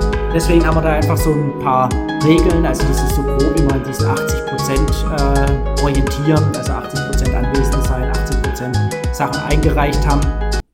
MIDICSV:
0, 0, Header, 1, 6, 480
1, 0, Start_track
1, 0, Key_signature, 5, "minor"
1, 0, Tempo, 594059
1, 1544, Time_signature, 4, 2, 24, 8
1, 8566, End_track
2, 0, Start_track
2, 0, Title_t, "Harp"
2, 0, Program_c, 0, 46
2, 0, Note_on_c, 0, 68, 72
2, 0, Note_on_c, 0, 71, 101
2, 0, Note_on_c, 0, 75, 89
2, 0, Note_on_c, 0, 78, 94
2, 0, Note_on_c, 0, 80, 76
2, 4, Note_on_c, 0, 66, 70
2, 100, Note_off_c, 0, 71, 0
2, 103, Note_on_c, 0, 71, 84
2, 242, Note_off_c, 0, 80, 0
2, 245, Note_on_c, 0, 80, 73
2, 338, Note_off_c, 0, 66, 0
2, 341, Note_on_c, 0, 66, 73
2, 480, Note_off_c, 0, 75, 0
2, 483, Note_on_c, 0, 75, 99
2, 578, Note_off_c, 0, 66, 0
2, 581, Note_on_c, 0, 66, 78
2, 645, Note_off_c, 0, 68, 0
2, 723, Note_on_c, 0, 68, 71
2, 817, Note_off_c, 0, 71, 0
2, 821, Note_on_c, 0, 71, 79
2, 958, Note_off_c, 0, 71, 0
2, 962, Note_on_c, 0, 71, 72
2, 1160, Note_off_c, 0, 78, 0
2, 1457, Note_off_c, 0, 80, 0
2, 1541, Note_off_c, 0, 68, 0
2, 1544, Note_on_c, 0, 68, 82
2, 1685, Note_on_c, 0, 80, 96
2, 1781, Note_on_c, 0, 85, 94
2, 1921, Note_off_c, 0, 68, 0
2, 1924, Note_on_c, 0, 68, 74
2, 1925, Note_off_c, 0, 75, 0
2, 2022, Note_on_c, 0, 75, 83
2, 2164, Note_on_c, 0, 87, 69
2, 2260, Note_off_c, 0, 68, 0
2, 2263, Note_on_c, 0, 68, 77
2, 2403, Note_off_c, 0, 80, 0
2, 2407, Note_on_c, 0, 80, 99
2, 2502, Note_off_c, 0, 68, 0
2, 2505, Note_on_c, 0, 68, 78
2, 2550, Note_off_c, 0, 66, 0
2, 2617, Note_off_c, 0, 71, 0
2, 2649, Note_on_c, 0, 73, 73
2, 2745, Note_off_c, 0, 68, 0
2, 2748, Note_on_c, 0, 68, 105
2, 2800, Note_off_c, 0, 85, 0
2, 2885, Note_off_c, 0, 68, 0
2, 2888, Note_on_c, 0, 68, 78
2, 2984, Note_off_c, 0, 87, 0
2, 2987, Note_on_c, 0, 87, 81
2, 3128, Note_off_c, 0, 68, 0
2, 3131, Note_on_c, 0, 68, 75
2, 3224, Note_off_c, 0, 87, 0
2, 3227, Note_on_c, 0, 87, 84
2, 3364, Note_off_c, 0, 75, 0
2, 3368, Note_on_c, 0, 75, 98
2, 3466, Note_off_c, 0, 68, 0
2, 3469, Note_on_c, 0, 68, 80
2, 3609, Note_off_c, 0, 80, 0
2, 3612, Note_on_c, 0, 80, 103
2, 3708, Note_on_c, 0, 85, 97
2, 3847, Note_off_c, 0, 68, 0
2, 3851, Note_on_c, 0, 68, 69
2, 3947, Note_off_c, 0, 75, 0
2, 3950, Note_on_c, 0, 75, 85
2, 4088, Note_off_c, 0, 87, 0
2, 4091, Note_on_c, 0, 87, 74
2, 4187, Note_off_c, 0, 68, 0
2, 4191, Note_on_c, 0, 68, 75
2, 4194, Note_off_c, 0, 73, 0
2, 4329, Note_off_c, 0, 80, 0
2, 4332, Note_on_c, 0, 80, 106
2, 4428, Note_off_c, 0, 68, 0
2, 4431, Note_on_c, 0, 68, 87
2, 4570, Note_on_c, 0, 73, 74
2, 4664, Note_off_c, 0, 68, 0
2, 4667, Note_on_c, 0, 68, 106
2, 4727, Note_off_c, 0, 85, 0
2, 4805, Note_off_c, 0, 68, 0
2, 4808, Note_on_c, 0, 68, 76
2, 4904, Note_off_c, 0, 87, 0
2, 4907, Note_on_c, 0, 87, 85
2, 5045, Note_off_c, 0, 68, 0
2, 5048, Note_on_c, 0, 68, 74
2, 5144, Note_off_c, 0, 87, 0
2, 5148, Note_on_c, 0, 87, 80
2, 5283, Note_off_c, 0, 75, 0
2, 5286, Note_on_c, 0, 75, 100
2, 5387, Note_on_c, 0, 66, 86
2, 5524, Note_off_c, 0, 75, 0
2, 5527, Note_on_c, 0, 75, 95
2, 5544, Note_off_c, 0, 80, 0
2, 5625, Note_on_c, 0, 78, 93
2, 5761, Note_off_c, 0, 66, 0
2, 5764, Note_on_c, 0, 66, 73
2, 5866, Note_on_c, 0, 71, 89
2, 6005, Note_on_c, 0, 80, 76
2, 6099, Note_off_c, 0, 87, 0
2, 6100, Note_off_c, 0, 66, 0
2, 6103, Note_on_c, 0, 66, 79
2, 6114, Note_off_c, 0, 73, 0
2, 6243, Note_off_c, 0, 75, 0
2, 6247, Note_on_c, 0, 75, 102
2, 6340, Note_off_c, 0, 66, 0
2, 6344, Note_on_c, 0, 66, 85
2, 6482, Note_off_c, 0, 68, 0
2, 6485, Note_on_c, 0, 68, 72
2, 6578, Note_off_c, 0, 66, 0
2, 6581, Note_on_c, 0, 66, 100
2, 6719, Note_off_c, 0, 66, 0
2, 6723, Note_on_c, 0, 66, 76
2, 6817, Note_off_c, 0, 80, 0
2, 6820, Note_on_c, 0, 80, 83
2, 6924, Note_off_c, 0, 78, 0
2, 6962, Note_off_c, 0, 66, 0
2, 6965, Note_on_c, 0, 66, 74
2, 7061, Note_off_c, 0, 80, 0
2, 7064, Note_on_c, 0, 80, 78
2, 7203, Note_off_c, 0, 71, 0
2, 7206, Note_on_c, 0, 71, 93
2, 7303, Note_off_c, 0, 66, 0
2, 7306, Note_on_c, 0, 66, 79
2, 7443, Note_off_c, 0, 75, 0
2, 7447, Note_on_c, 0, 75, 95
2, 7546, Note_on_c, 0, 78, 95
2, 7688, Note_off_c, 0, 66, 0
2, 7691, Note_on_c, 0, 66, 73
2, 7784, Note_off_c, 0, 71, 0
2, 7787, Note_on_c, 0, 71, 80
2, 7928, Note_off_c, 0, 80, 0
2, 7932, Note_on_c, 0, 80, 74
2, 8026, Note_off_c, 0, 66, 0
2, 8029, Note_on_c, 0, 66, 77
2, 8165, Note_off_c, 0, 75, 0
2, 8168, Note_on_c, 0, 75, 98
2, 8265, Note_off_c, 0, 66, 0
2, 8268, Note_on_c, 0, 66, 81
2, 8322, Note_off_c, 0, 68, 0
2, 8410, Note_on_c, 0, 68, 75
2, 8505, Note_off_c, 0, 66, 0
2, 8508, Note_on_c, 0, 66, 101
2, 8566, Note_off_c, 0, 66, 0
2, 8566, Note_off_c, 0, 68, 0
2, 8566, Note_off_c, 0, 71, 0
2, 8566, Note_off_c, 0, 75, 0
2, 8566, Note_off_c, 0, 78, 0
2, 8566, Note_off_c, 0, 80, 0
2, 8566, End_track
3, 0, Start_track
3, 0, Title_t, "Bansuri"
3, 0, Program_c, 1, 73
3, 0, Note_on_c, 1, 68, 115
3, 1030, Note_off_c, 1, 68, 0
3, 1553, Note_on_c, 1, 63, 96
3, 2263, Note_on_c, 1, 66, 94
3, 2275, Note_off_c, 1, 63, 0
3, 2503, Note_on_c, 1, 68, 110
3, 2515, Note_off_c, 1, 66, 0
3, 2984, Note_off_c, 1, 68, 0
3, 3224, Note_on_c, 1, 70, 117
3, 3672, Note_off_c, 1, 70, 0
3, 8566, End_track
4, 0, Start_track
4, 0, Title_t, "Analog synth pad"
4, 0, Program_c, 2, 89
4, 0, Note_on_c, 2, 51, 79
4, 0, Note_on_c, 2, 56, 95
4, 0, Note_on_c, 2, 61, 76
4, 0, Note_on_c, 2, 66, 76
4, 0, Note_on_c, 2, 71, 74
4, 5376, Note_off_c, 2, 51, 0
4, 5386, Note_on_c, 2, 51, 93
4, 8566, Note_off_c, 2, 51, 0
4, 8566, Note_off_c, 2, 56, 0
4, 8566, Note_off_c, 2, 61, 0
4, 8566, Note_off_c, 2, 66, 0
4, 8566, Note_off_c, 2, 71, 0
4, 8566, End_track
5, 0, Start_track
5, 0, Title_t, "Analog synth bass"
5, 0, Program_c, 3, 38
5, 6, Note_on_c, 3, 32, 98
5, 76, Note_off_c, 3, 32, 0
5, 102, Note_on_c, 3, 32, 85
5, 287, Note_off_c, 3, 32, 0
5, 343, Note_on_c, 3, 32, 92
5, 818, Note_off_c, 3, 32, 0
5, 822, Note_on_c, 3, 44, 101
5, 962, Note_on_c, 3, 27, 109
5, 974, Note_off_c, 3, 44, 0
5, 1034, Note_off_c, 3, 27, 0
5, 1923, Note_on_c, 3, 32, 100
5, 1994, Note_off_c, 3, 32, 0
5, 2025, Note_on_c, 3, 32, 82
5, 2209, Note_off_c, 3, 32, 0
5, 2265, Note_on_c, 3, 32, 96
5, 2821, Note_off_c, 3, 32, 0
5, 2887, Note_on_c, 3, 32, 80
5, 2956, Note_off_c, 3, 32, 0
5, 3225, Note_on_c, 3, 44, 97
5, 3326, Note_off_c, 3, 44, 0
5, 3845, Note_on_c, 3, 32, 100
5, 3915, Note_off_c, 3, 32, 0
5, 3941, Note_on_c, 3, 32, 87
5, 4127, Note_off_c, 3, 32, 0
5, 4186, Note_on_c, 3, 32, 96
5, 4742, Note_off_c, 3, 32, 0
5, 4804, Note_on_c, 3, 32, 80
5, 4875, Note_off_c, 3, 32, 0
5, 5145, Note_on_c, 3, 44, 104
5, 5246, Note_off_c, 3, 44, 0
5, 5762, Note_on_c, 3, 32, 100
5, 5834, Note_off_c, 3, 32, 0
5, 5864, Note_on_c, 3, 32, 88
5, 6048, Note_off_c, 3, 32, 0
5, 6104, Note_on_c, 3, 32, 92
5, 6661, Note_off_c, 3, 32, 0
5, 6723, Note_on_c, 3, 32, 81
5, 6794, Note_off_c, 3, 32, 0
5, 7062, Note_on_c, 3, 44, 98
5, 7165, Note_off_c, 3, 44, 0
5, 7686, Note_on_c, 3, 32, 97
5, 7756, Note_off_c, 3, 32, 0
5, 7783, Note_on_c, 3, 32, 86
5, 7967, Note_off_c, 3, 32, 0
5, 8026, Note_on_c, 3, 32, 99
5, 8566, Note_off_c, 3, 32, 0
5, 8566, End_track
6, 0, Start_track
6, 0, Title_t, "Drums"
6, 10, Note_on_c, 9, 82, 42
6, 91, Note_off_c, 9, 82, 0
6, 102, Note_on_c, 9, 36, 99
6, 107, Note_on_c, 9, 37, 98
6, 109, Note_on_c, 9, 82, 34
6, 183, Note_off_c, 9, 36, 0
6, 188, Note_off_c, 9, 37, 0
6, 190, Note_off_c, 9, 82, 0
6, 249, Note_on_c, 9, 63, 69
6, 255, Note_on_c, 9, 64, 77
6, 330, Note_off_c, 9, 63, 0
6, 336, Note_off_c, 9, 64, 0
6, 347, Note_on_c, 9, 82, 70
6, 428, Note_off_c, 9, 82, 0
6, 489, Note_on_c, 9, 82, 38
6, 491, Note_on_c, 9, 63, 34
6, 569, Note_off_c, 9, 82, 0
6, 572, Note_off_c, 9, 63, 0
6, 582, Note_on_c, 9, 36, 95
6, 587, Note_on_c, 9, 82, 30
6, 663, Note_off_c, 9, 36, 0
6, 668, Note_off_c, 9, 82, 0
6, 826, Note_on_c, 9, 82, 74
6, 906, Note_off_c, 9, 82, 0
6, 966, Note_on_c, 9, 82, 39
6, 1047, Note_off_c, 9, 82, 0
6, 1542, Note_on_c, 9, 42, 49
6, 1544, Note_on_c, 9, 36, 106
6, 1544, Note_on_c, 9, 82, 34
6, 1623, Note_off_c, 9, 42, 0
6, 1624, Note_off_c, 9, 36, 0
6, 1625, Note_off_c, 9, 82, 0
6, 1690, Note_on_c, 9, 62, 55
6, 1771, Note_off_c, 9, 62, 0
6, 1784, Note_on_c, 9, 82, 74
6, 1785, Note_on_c, 9, 64, 90
6, 1865, Note_off_c, 9, 82, 0
6, 1866, Note_off_c, 9, 64, 0
6, 1924, Note_on_c, 9, 42, 54
6, 1926, Note_on_c, 9, 82, 45
6, 2005, Note_off_c, 9, 42, 0
6, 2007, Note_off_c, 9, 82, 0
6, 2021, Note_on_c, 9, 42, 50
6, 2023, Note_on_c, 9, 82, 34
6, 2024, Note_on_c, 9, 36, 101
6, 2102, Note_off_c, 9, 42, 0
6, 2104, Note_off_c, 9, 82, 0
6, 2105, Note_off_c, 9, 36, 0
6, 2170, Note_on_c, 9, 63, 73
6, 2251, Note_off_c, 9, 63, 0
6, 2260, Note_on_c, 9, 37, 77
6, 2262, Note_on_c, 9, 82, 77
6, 2275, Note_on_c, 9, 64, 91
6, 2341, Note_off_c, 9, 37, 0
6, 2343, Note_off_c, 9, 82, 0
6, 2356, Note_off_c, 9, 64, 0
6, 2402, Note_on_c, 9, 42, 58
6, 2404, Note_on_c, 9, 82, 45
6, 2483, Note_off_c, 9, 42, 0
6, 2485, Note_off_c, 9, 82, 0
6, 2503, Note_on_c, 9, 42, 45
6, 2505, Note_on_c, 9, 36, 101
6, 2505, Note_on_c, 9, 82, 33
6, 2584, Note_off_c, 9, 42, 0
6, 2585, Note_off_c, 9, 82, 0
6, 2586, Note_off_c, 9, 36, 0
6, 2745, Note_on_c, 9, 82, 82
6, 2748, Note_on_c, 9, 62, 36
6, 2748, Note_on_c, 9, 63, 67
6, 2826, Note_off_c, 9, 82, 0
6, 2829, Note_off_c, 9, 62, 0
6, 2829, Note_off_c, 9, 63, 0
6, 2888, Note_on_c, 9, 42, 53
6, 2888, Note_on_c, 9, 63, 35
6, 2889, Note_on_c, 9, 82, 39
6, 2968, Note_off_c, 9, 42, 0
6, 2969, Note_off_c, 9, 63, 0
6, 2970, Note_off_c, 9, 82, 0
6, 2984, Note_on_c, 9, 36, 99
6, 2986, Note_on_c, 9, 37, 84
6, 2986, Note_on_c, 9, 42, 44
6, 2988, Note_on_c, 9, 82, 35
6, 3065, Note_off_c, 9, 36, 0
6, 3067, Note_off_c, 9, 37, 0
6, 3067, Note_off_c, 9, 42, 0
6, 3069, Note_off_c, 9, 82, 0
6, 3226, Note_on_c, 9, 82, 74
6, 3307, Note_off_c, 9, 82, 0
6, 3368, Note_on_c, 9, 42, 55
6, 3370, Note_on_c, 9, 82, 42
6, 3371, Note_on_c, 9, 62, 49
6, 3449, Note_off_c, 9, 42, 0
6, 3450, Note_off_c, 9, 82, 0
6, 3451, Note_off_c, 9, 62, 0
6, 3464, Note_on_c, 9, 36, 101
6, 3466, Note_on_c, 9, 42, 46
6, 3468, Note_on_c, 9, 82, 33
6, 3545, Note_off_c, 9, 36, 0
6, 3547, Note_off_c, 9, 42, 0
6, 3549, Note_off_c, 9, 82, 0
6, 3610, Note_on_c, 9, 62, 52
6, 3690, Note_off_c, 9, 62, 0
6, 3703, Note_on_c, 9, 64, 93
6, 3705, Note_on_c, 9, 82, 80
6, 3784, Note_off_c, 9, 64, 0
6, 3786, Note_off_c, 9, 82, 0
6, 3848, Note_on_c, 9, 42, 55
6, 3849, Note_on_c, 9, 82, 46
6, 3928, Note_off_c, 9, 42, 0
6, 3930, Note_off_c, 9, 82, 0
6, 3943, Note_on_c, 9, 42, 46
6, 3944, Note_on_c, 9, 36, 114
6, 3945, Note_on_c, 9, 82, 35
6, 4024, Note_off_c, 9, 42, 0
6, 4025, Note_off_c, 9, 36, 0
6, 4026, Note_off_c, 9, 82, 0
6, 4086, Note_on_c, 9, 63, 83
6, 4167, Note_off_c, 9, 63, 0
6, 4184, Note_on_c, 9, 64, 89
6, 4187, Note_on_c, 9, 82, 78
6, 4265, Note_off_c, 9, 64, 0
6, 4268, Note_off_c, 9, 82, 0
6, 4327, Note_on_c, 9, 42, 55
6, 4329, Note_on_c, 9, 82, 43
6, 4408, Note_off_c, 9, 42, 0
6, 4410, Note_off_c, 9, 82, 0
6, 4423, Note_on_c, 9, 42, 42
6, 4424, Note_on_c, 9, 36, 101
6, 4424, Note_on_c, 9, 82, 32
6, 4503, Note_off_c, 9, 42, 0
6, 4505, Note_off_c, 9, 36, 0
6, 4505, Note_off_c, 9, 82, 0
6, 4664, Note_on_c, 9, 82, 90
6, 4745, Note_off_c, 9, 82, 0
6, 4805, Note_on_c, 9, 42, 52
6, 4807, Note_on_c, 9, 82, 39
6, 4886, Note_off_c, 9, 42, 0
6, 4888, Note_off_c, 9, 82, 0
6, 4903, Note_on_c, 9, 37, 82
6, 4903, Note_on_c, 9, 42, 46
6, 4904, Note_on_c, 9, 36, 102
6, 4905, Note_on_c, 9, 82, 34
6, 4984, Note_off_c, 9, 37, 0
6, 4984, Note_off_c, 9, 42, 0
6, 4985, Note_off_c, 9, 36, 0
6, 4986, Note_off_c, 9, 82, 0
6, 5139, Note_on_c, 9, 62, 54
6, 5144, Note_on_c, 9, 63, 75
6, 5144, Note_on_c, 9, 82, 76
6, 5220, Note_off_c, 9, 62, 0
6, 5225, Note_off_c, 9, 63, 0
6, 5225, Note_off_c, 9, 82, 0
6, 5285, Note_on_c, 9, 42, 54
6, 5286, Note_on_c, 9, 82, 43
6, 5365, Note_off_c, 9, 42, 0
6, 5367, Note_off_c, 9, 82, 0
6, 5380, Note_on_c, 9, 42, 43
6, 5382, Note_on_c, 9, 82, 35
6, 5383, Note_on_c, 9, 36, 101
6, 5461, Note_off_c, 9, 42, 0
6, 5463, Note_off_c, 9, 82, 0
6, 5464, Note_off_c, 9, 36, 0
6, 5525, Note_on_c, 9, 62, 49
6, 5606, Note_off_c, 9, 62, 0
6, 5616, Note_on_c, 9, 64, 99
6, 5621, Note_on_c, 9, 82, 85
6, 5697, Note_off_c, 9, 64, 0
6, 5702, Note_off_c, 9, 82, 0
6, 5762, Note_on_c, 9, 42, 55
6, 5764, Note_on_c, 9, 82, 44
6, 5843, Note_off_c, 9, 42, 0
6, 5845, Note_off_c, 9, 82, 0
6, 5860, Note_on_c, 9, 42, 46
6, 5861, Note_on_c, 9, 82, 35
6, 5863, Note_on_c, 9, 36, 110
6, 5941, Note_off_c, 9, 42, 0
6, 5942, Note_off_c, 9, 82, 0
6, 5944, Note_off_c, 9, 36, 0
6, 6007, Note_on_c, 9, 63, 71
6, 6087, Note_off_c, 9, 63, 0
6, 6097, Note_on_c, 9, 37, 78
6, 6099, Note_on_c, 9, 82, 75
6, 6102, Note_on_c, 9, 64, 93
6, 6178, Note_off_c, 9, 37, 0
6, 6180, Note_off_c, 9, 82, 0
6, 6183, Note_off_c, 9, 64, 0
6, 6239, Note_on_c, 9, 42, 52
6, 6241, Note_on_c, 9, 82, 42
6, 6320, Note_off_c, 9, 42, 0
6, 6322, Note_off_c, 9, 82, 0
6, 6337, Note_on_c, 9, 42, 42
6, 6339, Note_on_c, 9, 82, 33
6, 6343, Note_on_c, 9, 36, 113
6, 6418, Note_off_c, 9, 42, 0
6, 6420, Note_off_c, 9, 82, 0
6, 6423, Note_off_c, 9, 36, 0
6, 6578, Note_on_c, 9, 63, 66
6, 6579, Note_on_c, 9, 82, 86
6, 6580, Note_on_c, 9, 62, 34
6, 6659, Note_off_c, 9, 63, 0
6, 6660, Note_off_c, 9, 82, 0
6, 6661, Note_off_c, 9, 62, 0
6, 6721, Note_on_c, 9, 42, 51
6, 6723, Note_on_c, 9, 82, 41
6, 6729, Note_on_c, 9, 63, 41
6, 6802, Note_off_c, 9, 42, 0
6, 6804, Note_off_c, 9, 82, 0
6, 6810, Note_off_c, 9, 63, 0
6, 6820, Note_on_c, 9, 37, 81
6, 6820, Note_on_c, 9, 42, 45
6, 6822, Note_on_c, 9, 82, 36
6, 6823, Note_on_c, 9, 36, 104
6, 6901, Note_off_c, 9, 37, 0
6, 6901, Note_off_c, 9, 42, 0
6, 6903, Note_off_c, 9, 36, 0
6, 6903, Note_off_c, 9, 82, 0
6, 7060, Note_on_c, 9, 82, 74
6, 7141, Note_off_c, 9, 82, 0
6, 7202, Note_on_c, 9, 42, 52
6, 7204, Note_on_c, 9, 62, 42
6, 7204, Note_on_c, 9, 82, 46
6, 7283, Note_off_c, 9, 42, 0
6, 7284, Note_off_c, 9, 62, 0
6, 7284, Note_off_c, 9, 82, 0
6, 7302, Note_on_c, 9, 42, 41
6, 7303, Note_on_c, 9, 36, 108
6, 7304, Note_on_c, 9, 82, 35
6, 7383, Note_off_c, 9, 42, 0
6, 7384, Note_off_c, 9, 36, 0
6, 7384, Note_off_c, 9, 82, 0
6, 7443, Note_on_c, 9, 62, 54
6, 7523, Note_off_c, 9, 62, 0
6, 7535, Note_on_c, 9, 64, 93
6, 7540, Note_on_c, 9, 82, 81
6, 7616, Note_off_c, 9, 64, 0
6, 7621, Note_off_c, 9, 82, 0
6, 7681, Note_on_c, 9, 42, 50
6, 7683, Note_on_c, 9, 82, 43
6, 7762, Note_off_c, 9, 42, 0
6, 7764, Note_off_c, 9, 82, 0
6, 7780, Note_on_c, 9, 42, 43
6, 7781, Note_on_c, 9, 82, 36
6, 7783, Note_on_c, 9, 36, 115
6, 7860, Note_off_c, 9, 42, 0
6, 7862, Note_off_c, 9, 82, 0
6, 7864, Note_off_c, 9, 36, 0
6, 7925, Note_on_c, 9, 63, 74
6, 8006, Note_off_c, 9, 63, 0
6, 8023, Note_on_c, 9, 82, 81
6, 8027, Note_on_c, 9, 64, 101
6, 8103, Note_off_c, 9, 82, 0
6, 8108, Note_off_c, 9, 64, 0
6, 8162, Note_on_c, 9, 42, 50
6, 8163, Note_on_c, 9, 82, 48
6, 8242, Note_off_c, 9, 42, 0
6, 8244, Note_off_c, 9, 82, 0
6, 8259, Note_on_c, 9, 42, 40
6, 8261, Note_on_c, 9, 82, 32
6, 8264, Note_on_c, 9, 36, 101
6, 8340, Note_off_c, 9, 42, 0
6, 8341, Note_off_c, 9, 82, 0
6, 8345, Note_off_c, 9, 36, 0
6, 8502, Note_on_c, 9, 82, 85
6, 8566, Note_off_c, 9, 82, 0
6, 8566, End_track
0, 0, End_of_file